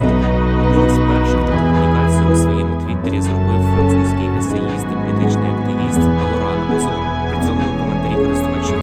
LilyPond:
<<
  \new Staff \with { instrumentName = "Violin section" } { \time 4/4 \key e \major \tempo 4 = 82 << { dis''2 gis''4. r8 | a''2 gis''2~ | gis''1 | } \\ { b'2.~ b'8 r8 | a'2 b'2~ | b'2 cis''2 | } >> }
  \new Staff \with { instrumentName = "Viola section" } { \time 4/4 \key e \major << { fis'2 gis'4. r8 | fis'1 | e'2 gis'2 | } \\ { dis'2 e'4. r8 | cis'2 b2~ | b2 a2 | } >> }
  \new Staff \with { instrumentName = "Felt piano" } { \time 4/4 \key e \major b,,4 <dis' b'>4 e,4 <e' b'>4 | fis,4 <cis' a'>4 gis,4 <b gis'>4 | e,4 <b gis'>4 e,4 <cis' gis'>4 | }
  \new Staff \with { instrumentName = "Harp" } { \time 4/4 \key e \major <b, fis dis' b'>2 <e, gis e' b'>2 | <fis, fis cis' a'>2 <gis, fis b gis'>2 | <e, gis b gis'>2 <e, a cis' gis'>2 | }
  \new Staff \with { instrumentName = "Cello section" } { \clef bass \time 4/4 \key e \major b,2 e,4. r8 | fis,2 gis,2 | e,1 | }
  \new Staff \with { instrumentName = "Double bass section" } { \clef bass \time 4/4 \key e \major b,,2 e,,4. r8 | fis,,2 gis,,2 | e,,1 | }
>>